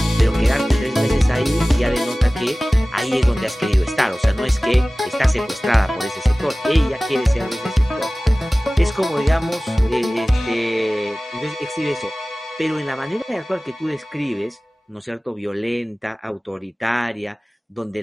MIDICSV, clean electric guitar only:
0, 0, Header, 1, 2, 480
1, 0, Start_track
1, 0, Tempo, 504202
1, 191, Time_signature, 4, 2, 24, 8
1, 14231, End_track
2, 0, Start_track
2, 0, Title_t, "Clean electric guitar"
2, 0, Program_c, 0, 27
2, 191, Note_on_c, 0, 57, 76
2, 231, Note_off_c, 0, 57, 0
2, 326, Note_on_c, 0, 52, 69
2, 379, Note_off_c, 0, 52, 0
2, 564, Note_on_c, 0, 61, 91
2, 618, Note_off_c, 0, 61, 0
2, 672, Note_on_c, 0, 56, 73
2, 772, Note_off_c, 0, 56, 0
2, 911, Note_on_c, 0, 64, 69
2, 952, Note_off_c, 0, 64, 0
2, 1044, Note_on_c, 0, 57, 72
2, 1077, Note_off_c, 0, 57, 0
2, 1152, Note_on_c, 0, 59, 74
2, 1192, Note_off_c, 0, 59, 0
2, 1285, Note_on_c, 0, 52, 71
2, 1338, Note_off_c, 0, 52, 0
2, 1528, Note_on_c, 0, 52, 92
2, 1558, Note_off_c, 0, 52, 0
2, 1767, Note_on_c, 0, 61, 71
2, 1819, Note_off_c, 0, 61, 0
2, 1873, Note_on_c, 0, 64, 72
2, 1912, Note_off_c, 0, 64, 0
2, 2111, Note_on_c, 0, 59, 72
2, 2152, Note_off_c, 0, 59, 0
2, 2245, Note_on_c, 0, 54, 68
2, 2298, Note_off_c, 0, 54, 0
2, 2485, Note_on_c, 0, 63, 90
2, 2538, Note_off_c, 0, 63, 0
2, 2593, Note_on_c, 0, 57, 72
2, 2693, Note_off_c, 0, 57, 0
2, 2832, Note_on_c, 0, 66, 70
2, 2872, Note_off_c, 0, 66, 0
2, 2967, Note_on_c, 0, 59, 70
2, 2998, Note_off_c, 0, 59, 0
2, 3072, Note_on_c, 0, 61, 73
2, 3112, Note_off_c, 0, 61, 0
2, 3206, Note_on_c, 0, 54, 71
2, 3259, Note_off_c, 0, 54, 0
2, 3448, Note_on_c, 0, 54, 95
2, 3478, Note_off_c, 0, 54, 0
2, 3688, Note_on_c, 0, 63, 72
2, 3740, Note_off_c, 0, 63, 0
2, 3797, Note_on_c, 0, 66, 71
2, 3834, Note_off_c, 0, 66, 0
2, 4033, Note_on_c, 0, 61, 74
2, 4072, Note_off_c, 0, 61, 0
2, 4171, Note_on_c, 0, 56, 68
2, 4221, Note_off_c, 0, 56, 0
2, 4408, Note_on_c, 0, 64, 90
2, 4459, Note_off_c, 0, 64, 0
2, 4513, Note_on_c, 0, 59, 76
2, 4613, Note_off_c, 0, 59, 0
2, 4753, Note_on_c, 0, 68, 69
2, 4792, Note_off_c, 0, 68, 0
2, 4885, Note_on_c, 0, 61, 70
2, 4917, Note_off_c, 0, 61, 0
2, 4991, Note_on_c, 0, 63, 73
2, 5031, Note_off_c, 0, 63, 0
2, 5124, Note_on_c, 0, 56, 73
2, 5177, Note_off_c, 0, 56, 0
2, 5367, Note_on_c, 0, 56, 93
2, 5398, Note_off_c, 0, 56, 0
2, 5607, Note_on_c, 0, 64, 71
2, 5659, Note_off_c, 0, 64, 0
2, 5714, Note_on_c, 0, 66, 72
2, 5753, Note_off_c, 0, 66, 0
2, 5958, Note_on_c, 0, 59, 77
2, 5995, Note_off_c, 0, 59, 0
2, 6091, Note_on_c, 0, 54, 69
2, 6141, Note_off_c, 0, 54, 0
2, 6329, Note_on_c, 0, 63, 89
2, 6380, Note_off_c, 0, 63, 0
2, 6435, Note_on_c, 0, 57, 74
2, 6534, Note_off_c, 0, 57, 0
2, 6673, Note_on_c, 0, 66, 70
2, 6712, Note_off_c, 0, 66, 0
2, 6807, Note_on_c, 0, 59, 70
2, 6838, Note_off_c, 0, 59, 0
2, 6914, Note_on_c, 0, 61, 72
2, 6953, Note_off_c, 0, 61, 0
2, 7047, Note_on_c, 0, 54, 69
2, 7099, Note_off_c, 0, 54, 0
2, 7284, Note_on_c, 0, 54, 93
2, 7317, Note_off_c, 0, 54, 0
2, 7523, Note_on_c, 0, 63, 69
2, 7577, Note_off_c, 0, 63, 0
2, 7630, Note_on_c, 0, 64, 70
2, 7671, Note_off_c, 0, 64, 0
2, 7867, Note_on_c, 0, 57, 71
2, 7910, Note_off_c, 0, 57, 0
2, 8006, Note_on_c, 0, 52, 68
2, 8059, Note_off_c, 0, 52, 0
2, 8245, Note_on_c, 0, 61, 89
2, 8298, Note_off_c, 0, 61, 0
2, 8350, Note_on_c, 0, 56, 73
2, 8451, Note_off_c, 0, 56, 0
2, 8593, Note_on_c, 0, 64, 69
2, 8632, Note_off_c, 0, 64, 0
2, 8727, Note_on_c, 0, 57, 67
2, 8758, Note_off_c, 0, 57, 0
2, 8835, Note_on_c, 0, 59, 73
2, 8873, Note_off_c, 0, 59, 0
2, 8967, Note_on_c, 0, 52, 68
2, 9019, Note_off_c, 0, 52, 0
2, 9205, Note_on_c, 0, 45, 68
2, 9285, Note_off_c, 0, 45, 0
2, 9310, Note_on_c, 0, 57, 69
2, 9378, Note_off_c, 0, 57, 0
2, 9445, Note_on_c, 0, 69, 68
2, 9477, Note_off_c, 0, 69, 0
2, 9550, Note_on_c, 0, 57, 89
2, 9618, Note_off_c, 0, 57, 0
2, 9684, Note_on_c, 0, 64, 66
2, 9737, Note_off_c, 0, 64, 0
2, 9791, Note_on_c, 0, 59, 82
2, 10014, Note_off_c, 0, 59, 0
2, 14231, End_track
0, 0, End_of_file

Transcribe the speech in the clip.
pero quedarte tres meses ahí ya denota que ahí es donde has querido estar. O sea, no es que está secuestrada por ese sector, ella quiere ser de ese sector. Es como, digamos, eh, este, entonces exhibe eso pero en la manera de actuar que tú describes, ¿no es cierto?, violenta, autoritaria, donde